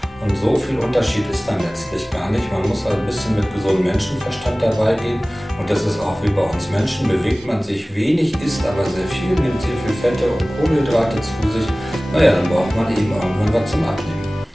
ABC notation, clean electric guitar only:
X:1
M:4/4
L:1/8
Q:1/4=116
K:C
V:1 name="Clean electric guitar"
[CG] [CA]2 [B,G] [G,E] [B,G] [Ec]2 | [CG] [CA]2 [B,G] [G,E] [B,G] [DB]2 | [B,G] [CA]2 [B,G] [B,F] [B,G] [DB]2 | [B,G] [CA]2 [B,G] z4 |
[CG] [CA]2 [B,G] [G,E] [B,G] [Ec]2 | [CG] [CA]2 [B,G] [G,E] [B,G] [DB]2 | [B,G] [CA]2 [B,G] [B,F] [B,G] [DB]2 |]